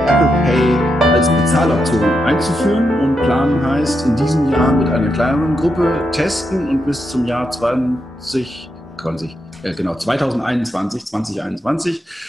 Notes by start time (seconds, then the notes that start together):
Already playing: C2 E3 C4 E4 A4 C5 D5 E5
0.08 D2 F5
0.32 F3
0.56 B3
0.80 A4
1.01 E2 D5
1.28 E3
1.52 C4
1.78 A4
2.01 E4 C5
2.31 A4
2.60 C4
2.90 A4
3.17 E2 B4
3.52 E3
3.86 D4
4.20 G#4
4.52 A1 E2 A4
5.81 E4 A4
5.85 C5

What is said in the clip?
Apple Pay als Bezahloption einzuführen und planen heißt, in diesem Jahr mit einer kleineren Gruppe testen und bis zum Jahr 20, 20 äh, genau, 2021, 2021.